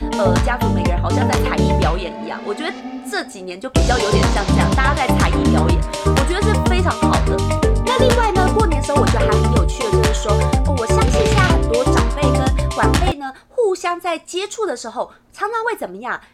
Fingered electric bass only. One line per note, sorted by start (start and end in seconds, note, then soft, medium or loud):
0.25 0.42 A1 medium
0.61 0.78 G1 medium
0.97 1.06 G1 loud
1.10 1.27 G2 medium
1.34 1.42 G2 loud
1.58 1.67 D2 loud
1.70 1.79 C#2 medium
3.76 3.93 C2 loud
4.12 4.21 C2 loud
4.49 4.66 D2 loud
4.85 4.93 C2 medium
5.09 5.21 C2 medium
5.21 5.38 D2 loud
5.45 5.79 D#2 loud
6.06 6.14 D#2 loud
6.42 6.59 D#2 medium
6.78 6.87 F2 loud
7.02 7.11 D#2 medium
7.14 7.32 D#2 loud
7.38 7.56 F#1 medium
7.63 7.80 G1 loud
7.99 8.08 G1 loud
8.35 8.52 A1 medium
8.72 8.80 G1 loud
8.96 9.04 G1 loud
9.08 9.25 A1 medium
9.32 9.66 D2 loud
9.93 10.01 D2 loud
10.29 10.46 D2 medium
10.65 10.74 F2 loud
10.89 10.98 D2 loud
11.02 11.19 D2 loud
11.26 11.43 B1 loud
11.50 11.67 C2 loud
11.86 11.95 C2 medium
12.22 12.40 D2 medium
12.59 12.67 C2 medium
12.83 12.95 C2 medium
12.95 13.12 D2 loud